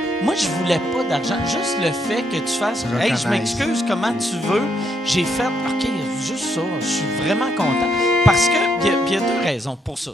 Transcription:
Already playing: cello D#4
0.03 steel-string acoustic guitar D#4 F4 A#4
0.43 steel-string acoustic guitar D#3 F#3 D#4 F4 A#4, cello C4
0.83 steel-string acoustic guitar D#4 F4 A#4
1.24 steel-string acoustic guitar A#3 C#4 F4 G#4, cello C#4
1.63 steel-string acoustic guitar C#4 F4 G#4
2.04 steel-string acoustic guitar A#3 F4 G#4, cello C4
2.44 steel-string acoustic guitar F4 G#4
2.82 steel-string acoustic guitar A#3 C#4 F4 G#4, cello A#3
3.23 steel-string acoustic guitar C#4 F4 G#4
3.64 cello A#3, steel-string acoustic guitar A#3 C#4 F4 G#4
4.03 steel-string acoustic guitar C#4 F4 G#4
4.42 steel-string acoustic guitar G#2 D#3 G#3 C4 D#4 G#4, cello C4
4.82 steel-string acoustic guitar G#3 C4 D#4 G#4
5.23 steel-string acoustic guitar G#2 D#3 G#3 C4 D#4 G#4
5.63 steel-string acoustic guitar G#3 C4 D#4 G#4
6.01 steel-string acoustic guitar G#3 C4 D#4 G#4
6.40 steel-string acoustic guitar G#3 C4 D#4 G#4, cello D#4
6.81 steel-string acoustic guitar G#2 D#3 G#3 C4 D#4 G#4
7.20 steel-string acoustic guitar G#3 C4 D#4 G#4
7.59 steel-string acoustic guitar A#3 C4 F4 A#4, cello F4
7.99 steel-string acoustic guitar C4 F4 A#4
8.38 steel-string acoustic guitar A#3 C4 F4 A#4
8.78 cello C#4, steel-string acoustic guitar F4 A#4
9.19 steel-string acoustic guitar A#3 C4 F4 A#4, cello C4

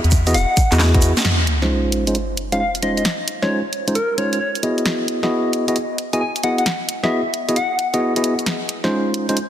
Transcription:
0.04 fm bass E2, closed hi-hat
0.11 kick, closed hi-hat, shaker
0.27 tine electric piano B3 E4 F#4 G#4 D#5, closed hi-hat, shaker
0.34 fm bass E1, soft synth lead F#5, closed hi-hat, shaker
0.57 kick, closed hi-hat, shaker
0.72 fm bass E2, tine electric piano B3 E4 F#4 G#4 D#5, clap, closed hi-hat, shaker
0.80 snare, clap, shaker
0.94 tine electric piano B3 E4 F#4 G#4 D#5, kick, closed hi-hat
1.02 fm bass E2, closed hi-hat, shaker
1.17 snare, closed hi-hat, shaker
1.25 snare, closed hi-hat, sub drop
1.47 closed hi-hat
1.62 tine electric piano G#3 C#4 D#4 F4 C5, snare
1.92 closed hi-hat
2.07 tine electric piano G#3 C#4 D#4 F4 C5, closed hi-hat
2.15 closed hi-hat
2.37 closed hi-hat
2.52 tine electric piano G#3 C#4 D#4 F4 C5, soft synth lead F5, closed hi-hat
2.60 soft synth lead F5
2.75 closed hi-hat
2.83 tine electric piano G#3 C#4 D#4 F4 C5, soft synth lead D#5, closed hi-hat
2.97 soft synth lead D#5, closed hi-hat
3.05 snare, closed hi-hat
3.28 closed hi-hat
3.42 tine electric piano G#3 C#4 D#4 F4 C5, soft synth lead C#5, snare
3.73 closed hi-hat
3.88 tine electric piano G#3 C#4 D#4 F4 C5, closed hi-hat
3.95 soft synth lead A#4, closed hi-hat
4.18 tine electric piano G#3 C#4 D#4 F4 C5, soft synth lead C#5, closed hi-hat
4.33 soft synth lead C#5, closed hi-hat
4.40 soft synth lead C#5
4.55 closed hi-hat
4.63 tine electric piano B3 E4 F#4 G#4 D#5, closed hi-hat
4.78 closed hi-hat
4.86 snare, closed hi-hat
5.08 closed hi-hat
5.23 tine electric piano B3 E4 F#4 G#4 D#5, snare
5.53 closed hi-hat
5.68 tine electric piano B3 E4 F#4 G#4 D#5, closed hi-hat
5.76 closed hi-hat
5.98 closed hi-hat
6.13 tine electric piano B3 E4 F#4 G#4 D#5, soft synth lead G#5, closed hi-hat
6.21 soft synth lead G#5
6.36 closed hi-hat
6.43 tine electric piano B3 E4 F#4 G#4 D#5, soft synth lead F#5, closed hi-hat
6.58 soft synth lead F#5, closed hi-hat
6.66 snare, closed hi-hat
6.89 closed hi-hat
7.03 tine electric piano B3 E4 F#4 G#4 D#5, soft synth lead E5, snare
7.34 closed hi-hat
7.49 tine electric piano B3 E4 F#4 G#4 D#5, closed hi-hat
7.56 soft synth lead F#5, closed hi-hat
7.79 closed hi-hat
7.94 tine electric piano B3 E4 F#4 G#4 D#5, closed hi-hat
8.16 tine electric piano B3 E4 F#4 G#4 D#5, closed hi-hat
8.24 closed hi-hat
8.39 closed hi-hat
8.46 snare, closed hi-hat
8.69 closed hi-hat
8.84 tine electric piano G#3 C#4 D#4 F4 C5, snare
9.14 closed hi-hat
9.29 tine electric piano G#3 C#4 D#4 F4 C5, closed hi-hat
9.37 closed hi-hat

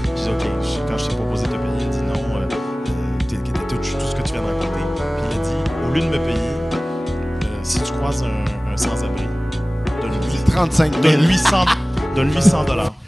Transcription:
Already playing: fingered electric bass B1, grand piano B2 B3 C#4 F#4 A4
0.04 tenor saxophone E3, kick, closed hi-hat
0.38 grand piano B2 B3 C#4, cross-stick, closed hi-hat
0.43 grand piano D4 A4
0.75 fingered electric bass A1, tenor saxophone D3, closed hi-hat
1.10 fingered electric bass A1, tenor saxophone B2, closed hi-hat
1.43 fingered electric bass B1, grand piano B2 B3 C#4, tenor saxophone C#3, kick, closed hi-hat
1.48 grand piano F#4 A4
1.80 closed hi-hat
2.15 kick, closed hi-hat
2.49 grand piano B2 B3 C#4, muted fingered electric bass stroke, cross-stick, closed hi-hat
2.53 grand piano F#4 A4
2.86 fingered electric bass B1, closed hi-hat
3.20 kick, closed hi-hat
3.54 fingered electric bass F#1, grand piano F#3 C#4 E4, kick, closed hi-hat
3.58 grand piano G#4 A4
3.91 tenor saxophone C#3, closed hi-hat
4.25 tenor saxophone E3, kick, closed hi-hat
4.60 grand piano F#3 C#4 E4, cross-stick, closed hi-hat
4.64 grand piano G#4 A#4
4.72 grand piano B4
4.96 fingered electric bass E1, tenor saxophone D3, closed hi-hat
5.31 fingered electric bass F#1, tenor saxophone E3, closed hi-hat
5.65 fingered electric bass E1, grand piano E3 B3 C#4 D4, kick, closed hi-hat
5.69 tenor saxophone E3, grand piano F#4 G4
5.77 grand piano G#4
6.01 closed hi-hat
6.36 kick, closed hi-hat
6.70 grand piano E3 B3 C#4 D4, cross-stick, closed hi-hat
6.75 grand piano F#4 B4
7.06 fingered electric bass E1, closed hi-hat
7.41 kick, closed hi-hat
7.74 fingered electric bass B1, grand piano B2 B3 C#4, kick, closed hi-hat
7.79 grand piano D4 A4
8.12 closed hi-hat
8.46 kick, closed hi-hat
8.80 grand piano B2 B3 C#4, closed hi-hat
8.84 grand piano D4 B4, cross-stick
9.17 fingered electric bass A1, closed hi-hat
9.52 fingered electric bass A1, closed hi-hat
9.85 fingered electric bass B1, grand piano B2 B3 C#4, kick, closed hi-hat
9.90 grand piano D4 G#4
9.97 grand piano A4
10.22 closed hi-hat
10.57 kick, closed hi-hat
10.91 grand piano B2 B3 C#4, cross-stick, closed hi-hat
10.96 grand piano D4 A4
11.27 fingered electric bass B1, closed hi-hat
11.62 kick, closed hi-hat
11.96 fingered electric bass F#1, grand piano F#3 C#4 E4, kick, closed hi-hat
12.01 grand piano G#4 A4
12.32 tenor saxophone C#3, closed hi-hat
12.67 tenor saxophone E3, kick, closed hi-hat

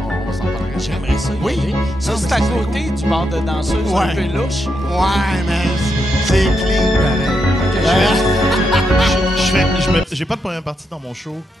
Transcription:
Already playing: sub bass F#1, french horn section A3 C#4
0.10 cello section F#2, analog synth bass F#2, violin section F#4 A4, synth pluck F#4, viola section F#4, grand piano A6
0.26 cello section F#2, analog synth bass F#2, synth pluck F#4, viola section F#4, violin section A4 C#5
0.41 analog synth bass F#2, cello section F#2, synth pluck F#3, viola section F#4, violin section A4 C#5
0.58 analog synth bass F#2, cello section F#2, synth pluck A3, viola section F#4, violin section A4 C#5
0.74 cello section F#2, analog synth bass F#3, synth pluck C#4, violin section F#4 A4, viola section F#4
0.90 analog synth bass F#2, cello section F#2, viola section F#4, synth pluck F#4, violin section A4 C#5
1.06 cello section C#2, analog synth bass C#2, sub bass C#2, synth pluck C#3, french horn section G#3 E4, viola section E4, violin section G#4 C#5, taiko
1.23 cello section C#2, analog synth bass C#3, synth pluck G#3, viola section E4, violin section G#4 C#5
1.38 analog synth bass C#2, cello section C#2, synth pluck E3, violin section E4 G#4, viola section E4
1.56 cello section C#2, analog synth bass C#3, synth pluck G#3, viola section E4, violin section G#4 C#5
1.71 analog synth bass C#2, cello section C#2, synth pluck C#3, viola section E4, violin section G#4 C#5
1.90 analog synth bass C#2
2.05 cello section C#2, analog synth bass C#3, synth pluck G#3, violin section E4 G#4, viola section E4
2.21 cello section C#2, analog synth bass C#3, synth pluck G#3, viola section E4, violin section G#4 C#5
2.37 analog synth bass C#2, cello section C#2, synth pluck C#3, viola section E4, violin section G#4 C#5
2.54 cello section C#2, analog synth bass C#3, synth pluck G#3, viola section E4, violin section G#4 C#5
2.70 analog synth bass C#2, cello section C#2, synth pluck C#4, violin section E4 G#4, viola section E4
2.86 analog synth bass C#2, cello section C#2, synth pluck C#4, viola section E4, violin section G#4 C#5
3.02 analog synth bass C#2, cello section C#2, synth pluck C#3, viola section E4, violin section G#4 C#5
3.19 analog synth bass C#2, cello section C#2, synth pluck E3, viola section E4, violin section G#4 C#5
3.36 cello section C#2, analog synth bass C#3, synth pluck G#3, violin section E4 G#4, viola section E4
3.52 analog synth bass C#2, cello section C#2, synth pluck C#4, viola section E4, violin section G#4 C#5
3.68 cello section C#2, analog synth bass C#2, synth pluck C#3, viola section E4, violin section G#4 C#5, taiko, reverse cymbal
3.84 cello section C#2, analog synth bass C#3, synth pluck G#3, viola section E4, violin section G#4 C#5
4.00 cello section C#2, analog synth bass C#2, synth pluck E3, viola section E4, violin section E4 G#4
4.16 cello section C#2, analog synth bass C#3, synth pluck G#3, viola section E4, violin section G#4 C#5
4.34 analog synth bass C#2, cello section C#2, synth pluck C#3, viola section E4, violin section G#4 C#5
4.50 analog synth bass C#2
4.66 cello section C#2, analog synth bass C#3, synth pluck G#3, viola section E4, violin section E4 G#4, grand piano D6
4.83 cello section C#2, analog synth bass C#3, synth pluck G#3, viola section E4, violin section G#4 C#5
4.99 analog synth bass C#2, cello section C#2, synth pluck C#3, viola section E4, violin section G#4 C#5, taiko
5.15 cello section C#2, analog synth bass C#3, synth pluck G#3, viola section E4, violin section G#4 C#5
5.31 analog synth bass C#2, cello section C#2, synth pluck C#4, viola section E4, violin section E4 G#4
5.47 analog synth bass C#2, cello section C#2, synth pluck C#4, viola section E4, violin section G#4 C#5
5.63 analog synth bass C#2, cello section C#2, synth pluck C#3, french horn section G#3, viola section E4, violin section G#4 C#5 G#6, taiko high
5.80 analog synth bass C#2, cello section C#2, synth pluck E3, viola section E4, violin section G#4 C#5, taiko mid
5.96 cello section C#2, analog synth bass C#3, synth pluck G#3, viola section E4, violin section E4 G#4, taiko mid
6.13 analog synth bass C#2, cello section C#2, synth pluck C#4, viola section E4, violin section G#4 C#5, taiko low
6.29 double bass section F#1, sub bass F#1, analog synth bass F#2, cello section F#2, synth pluck F#3, french horn section A3, viola section C#4 F#4, violin section F#4 C#5 A6, taiko, impact
6.45 analog synth bass F#2, cello section F#2, synth pluck A3, viola section A3, taiko low-mid
6.62 analog synth bass F#3
6.78 cello section F#2, analog synth bass F#3, viola section A3, synth pluck C#4
6.95 double bass section F#1, analog synth bass F#2, cello section F#2, synth pluck F#3, viola section C#4, taiko
7.11 analog synth bass F#3
7.27 double bass section F#1, cello section F#2, analog synth bass F#3, viola section F#3, french horn section B3, synth pluck C#4, grand piano E6, violin section B6
7.43 analog synth bass F#2, cello section F#2, synth pluck F#3, viola section C#4
7.59 double bass section F#1, cello section F#2, analog synth bass F#2, synth pluck A3, viola section A3, french horn section A3, violin section A6
7.76 cello section F#2, analog synth bass F#2, viola section F#3, synth pluck F#4
7.92 double bass section F#1, analog synth bass F#2, cello section F#2, synth pluck F#3, viola section C#4
8.08 cello section F#2, analog synth bass F#3, viola section A3, synth pluck C#4
8.25 double bass section F#1, cello section F#2, analog synth bass F#2, viola section F#3, synth pluck F#4
8.41 analog synth bass F#2, cello section F#2, synth pluck F#3, viola section C#4
8.57 double bass section F#1, analog synth bass F#2, cello section F#2, french horn section G#3, viola section A3, synth pluck F#4, violin section G#6
8.74 cello section F#2, analog synth bass F#3, viola section F#3, synth pluck C#4, taiko low-mid
8.90 double bass section F#1, analog synth bass F#2, cello section F#2, synth pluck F#3, french horn section F#3, viola section C#4, grand piano F#6, violin section F#6, taiko
9.06 analog synth bass F#2, cello section F#2, synth pluck A3, viola section A3, taiko low-mid
9.22 analog synth bass F#3
9.39 cello section F#2, analog synth bass F#3, viola section A3, synth pluck C#4
9.55 double bass section F#1, analog synth bass F#2, cello section F#2, synth pluck F#3, viola section C#4, taiko
9.71 analog synth bass F#3
9.88 double bass section F#1, cello section F#2, french horn section E3, analog synth bass F#3, viola section F#3, synth pluck C#4, violin section E6

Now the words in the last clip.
On, on s'en parlerait après. J'aimerais ça y oui. aller. Ça, Non, mais c'est à ça côté cool. du bar de danseuse, Ouais. un peu louche. Ouais, mais c'est- clean pareil. OK. Ouais. Je, fais, je me- j'ai pas de première partie dans mon show,